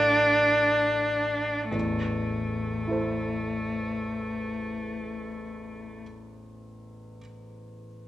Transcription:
Already playing: grand piano A1 A2 A4 F5 A5, cello D4
1.71 grand piano A1 E2, cello A3
2.87 grand piano E4 A4 C5

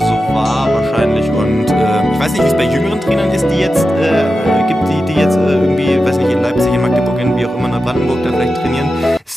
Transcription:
Already playing: fretless electric bass A1, steel-string acoustic guitar A2 E3 C#4 E4, felt piano E3, string section A3 C#5 E5 C#6, upright piano A4 F#5
0.27 fretless electric bass C#2, steel-string acoustic guitar E3 C#4, felt piano C#4
0.45 steel-string acoustic guitar E4
0.64 steel-string acoustic guitar C#4, upright piano G#4 E5
0.97 fretless electric bass D2, steel-string acoustic guitar D3 D4, felt piano F#3, string section A4 D5 F#5 B5, upright piano D5
1.01 upright piano F#4
1.33 felt piano B3, steel-string acoustic guitar B3
1.67 fretless electric bass D2, steel-string acoustic guitar F#3 D4, felt piano B3 D4 A4, upright piano F#5
1.71 upright piano A4
2.03 fretless electric bass D2, steel-string acoustic guitar B3
2.37 fretless electric bass E2, steel-string acoustic guitar E3 B4, felt piano F#3, string section G#4 E5, upright piano G#4 E5
2.74 steel-string acoustic guitar G#4
3.06 fretless electric bass C#2, felt piano E4, upright piano E4 C#5
3.41 steel-string acoustic guitar E3, upright piano D4 B4
3.75 steel-string acoustic guitar F#2 A3 E4 F#4, fretless electric bass F#2, felt piano E3, string section A3 C#6, upright piano E4 C#5
4.09 felt piano A3, steel-string acoustic guitar E4, upright piano G#4 E5
4.44 fretless electric bass F#2, felt piano A3 C#4 F#4, steel-string acoustic guitar A3 F#4, upright piano A4 F#5
4.81 fretless electric bass F#2, steel-string acoustic guitar E4
5.15 steel-string acoustic guitar F#2 F#4, fretless electric bass F#2, felt piano A3, string section D4 A4 F#5 A5, upright piano F#4 D5
5.51 steel-string acoustic guitar D4
5.84 fretless electric bass F#2, steel-string acoustic guitar A3 F#4, felt piano D4, upright piano F#4 C#5
6.21 steel-string acoustic guitar D4, upright piano D4 B4
6.55 fretless electric bass B1, steel-string acoustic guitar B2 F#4, felt piano F#3, string section B4 F#5, upright piano C#5
6.60 upright piano F#4
6.90 felt piano B3, upright piano F#4 D5
7.25 fretless electric bass B1, felt piano B3 D4 F#4
7.60 fretless electric bass B1, steel-string acoustic guitar D3
7.95 fretless electric bass E2, steel-string acoustic guitar E3 B4, felt piano F#3, string section G#5 E6
8.33 upright piano A4 F#5
8.64 fretless electric bass E2, felt piano E4, steel-string acoustic guitar E4 B4
9.02 steel-string acoustic guitar G#4, upright piano G#4 E5

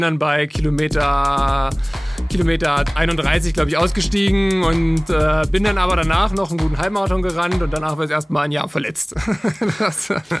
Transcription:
0.55 fm bass E1, kick, shaker
0.79 closed hi-hat
0.91 fm bass E1, shaker
1.02 kick, clap, shaker
1.25 closed hi-hat, shaker
1.37 fm bass G1, shaker
1.48 kick, shaker
1.72 fm bass E1, kick, closed hi-hat, shaker
1.84 shaker
1.95 kick, clap, shaker
2.18 fm bass B1, closed hi-hat
2.30 fm bass E1, shaker
2.41 fm bass E1, kick, shaker
2.64 closed hi-hat
2.77 fm bass E1, shaker
2.88 kick, clap, shaker
3.11 closed hi-hat, shaker
3.24 fm bass G1, shaker
3.34 kick, shaker
3.58 fm bass B1, closed hi-hat, shaker
3.70 shaker
3.81 kick, clap, shaker
4.04 fm bass G1, closed hi-hat
4.17 shaker
4.27 fm bass E1, kick, shaker
4.51 closed hi-hat
4.63 fm bass E1, shaker
4.74 kick, clap, shaker
4.97 closed hi-hat, shaker
5.10 fm bass G1, shaker
5.20 kick, shaker
5.44 fm bass E1, kick, closed hi-hat, shaker
5.56 shaker
5.67 kick, clap, shaker
5.90 fm bass B1, closed hi-hat
6.03 fm bass E1, shaker
6.13 kick, shaker
6.37 closed hi-hat, shaker
6.49 shaker
6.60 kick, clap, shaker
6.83 closed hi-hat, shaker
6.96 shaker
7.06 kick, shaker
7.30 closed hi-hat, shaker
7.42 shaker
7.53 kick, clap, shaker
7.76 closed hi-hat
7.89 shaker

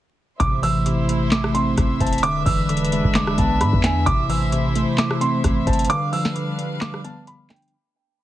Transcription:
0.40 808-style bass A1, tine electric piano C3, string section A3 E4 C5 E5, grand piano D6, kick, closed hi-hat
0.63 tine electric piano E3, grand piano E6, open hi-hat
0.86 tine electric piano C3, closed hi-hat
1.09 tine electric piano A3, closed hi-hat
1.31 grand piano D6, snare, clap, closed hi-hat
1.44 cross-stick
1.54 tine electric piano C4, grand piano C6, closed hi-hat
1.77 808-style bass A1, kick, cross-stick, closed hi-hat
2.00 808-style bass E1, tine electric piano C5, grand piano A5, kick, closed hi-hat
2.07 closed hi-hat
2.13 closed hi-hat
2.18 closed hi-hat
2.23 tine electric piano D3, string section G#3 D4 B4, grand piano D6, closed hi-hat
2.46 808-style bass E1, tine electric piano E3, grand piano E6, kick, open hi-hat
2.69 tine electric piano D3, closed hi-hat
2.77 closed hi-hat
2.85 closed hi-hat
2.92 tine electric piano G#3, closed hi-hat
3.04 808-style bass E1, kick
3.14 grand piano D6, snare, clap, closed hi-hat
3.27 cross-stick
3.38 808-style bass B1, tine electric piano B3, grand piano A5, kick, closed hi-hat
3.61 808-style bass G#2, grand piano B5, cross-stick, closed hi-hat
3.73 808-style bass E2, kick
3.83 tine electric piano D4, grand piano G#5, snare, clap, closed hi-hat
4.06 808-style bass A1, tine electric piano C3, string section A3 E4 C5, grand piano D6, kick, closed hi-hat
4.29 tine electric piano E3, grand piano E6, open hi-hat
4.52 tine electric piano C3, closed hi-hat
4.75 tine electric piano A3, closed hi-hat
4.98 grand piano D6, snare, clap, closed hi-hat
5.11 cross-stick
5.21 tine electric piano C4, grand piano C6, closed hi-hat
5.44 808-style bass A1, kick, cross-stick, closed hi-hat
5.67 808-style bass G1, tine electric piano C5, grand piano A5, kick, closed hi-hat
5.73 closed hi-hat
5.79 closed hi-hat
5.85 closed hi-hat
5.89 tine electric piano D3, string section G3 D4 B4 F5, grand piano D6, closed hi-hat
6.13 tine electric piano F3, grand piano E6, open hi-hat
6.25 snare
6.36 tine electric piano D3, closed hi-hat
6.58 tine electric piano G3, closed hi-hat
6.81 grand piano D6, snare, clap, closed hi-hat
6.94 cross-stick
7.04 tine electric piano B3, grand piano A5, closed hi-hat
7.27 grand piano B5, closed hi-hat
7.49 tine electric piano D4, grand piano G5, snare, clap, closed hi-hat
7.56 closed hi-hat
7.62 closed hi-hat
7.68 closed hi-hat

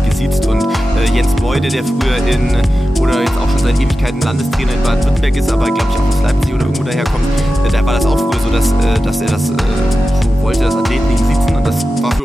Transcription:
Already playing: sub bass F#1
0.11 handpan F#3, kick, cabasa
0.42 sub bass F#1, handpan E4, cabasa
0.60 handpan A#3, cabasa
0.74 kick, clap, cabasa
0.91 sub bass F#1, handpan C#4
1.06 handpan C#3, cabasa
1.23 cabasa
1.38 sub bass F#1, handpan C#3, kick, cabasa
1.55 low conga, cabasa
1.70 cabasa
1.86 handpan A#3, cabasa
2.01 sub bass E1, handpan F#3, kick, clap, cabasa
2.17 handpan C#4, cabasa
2.32 handpan C#3, low conga, cabasa
2.49 sub bass G1, cabasa
2.64 handpan F#3, kick, cabasa
2.95 sub bass G1, handpan E4, cabasa
3.12 handpan A#3, cabasa
3.27 kick, clap, cabasa
3.44 sub bass G1, handpan C#4
3.58 handpan C#3, cabasa
3.76 cabasa
3.90 sub bass G1, handpan C#3, kick, cabasa
4.07 cabasa
4.22 low conga, cabasa
4.38 handpan A#3, cabasa
4.53 sub bass D1, handpan F#3, kick, clap, cabasa
4.70 handpan C#4, cabasa
4.85 handpan C#3, cabasa
5.02 sub bass G1, cabasa
5.16 handpan F#3, kick, cabasa
5.34 cabasa
5.48 sub bass G1, handpan E4, cabasa
5.65 handpan A#3, cabasa
5.80 kick, clap, cabasa
5.97 sub bass G1, handpan C#4, cabasa
6.11 handpan C#3, cabasa
6.29 cabasa
6.43 sub bass G1, handpan C#3, kick, cabasa
6.60 low conga, cabasa
6.74 handpan C#3, cabasa
6.91 handpan E3, cabasa
7.06 sub bass D1, handpan C#3, kick, clap, cabasa
7.23 handpan C#4, cabasa
7.38 handpan F#3, low conga, cabasa
7.55 sub bass F#1, cabasa
7.69 handpan F#3, kick, cabasa
8.01 sub bass F#1, handpan E4, cabasa
8.18 handpan A#3, cabasa
8.32 kick, clap, cabasa
8.50 sub bass F#1, handpan C#4
8.64 handpan A#3, cabasa
8.82 cabasa
8.96 sub bass F#1, handpan C#3, kick, cabasa
9.13 cabasa
9.28 low conga, cabasa
9.44 handpan A#3, cabasa
9.59 sub bass E1, handpan F#3, kick, clap, cabasa
9.76 handpan C#4, cabasa
9.91 handpan C#3, cabasa
10.07 sub bass F#1, cabasa
10.22 handpan F#3, kick, cabasa
10.53 sub bass F#1, handpan E4, cabasa
10.70 handpan A#3, cabasa
10.85 kick, clap, cabasa
11.02 sub bass F#1, handpan C#4
11.16 handpan A#3, cabasa
11.34 cabasa
11.48 sub bass F#1, handpan C#3, kick, cabasa
11.65 low conga, cabasa
11.80 cabasa
11.97 handpan A#3, cabasa
12.11 sub bass E1, handpan F#3, kick, clap, cabasa

